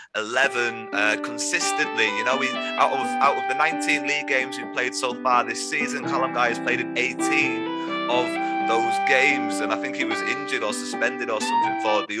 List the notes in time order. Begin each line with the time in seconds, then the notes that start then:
0.43 G2 G4
0.92 D4
1.13 G2
1.60 G4
1.83 G2 A4
2.07 B4
2.30 B3 D5
2.53 G2 G4 E5
2.78 G5
3.02 B3
3.23 G2 G4
3.71 D4
3.93 G2
4.41 G4
4.63 G2
5.11 B3
5.33 G2 G4
5.80 B3
6.02 C3 E3 G3 C4 E4
6.49 C4
6.71 C3
7.19 E4 G4
7.40 C3 A4
7.66 B4
7.87 G3 D5
8.11 C3 E4 E5
8.35 G5
8.60 G3
8.82 G2 G4
9.30 D4
9.52 G2
10.00 E4
10.11 G4
10.21 G2
10.69 B3
10.93 G2 G4
11.40 B3 A#5
11.61 C3 E4 G5
11.87 D5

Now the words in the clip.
eleven uh, consistently. You know, he out of out of the nineteen league games we've played so far this season season, Callum Guy has played in 18 of those games, and I think he was injured or suspended or something for the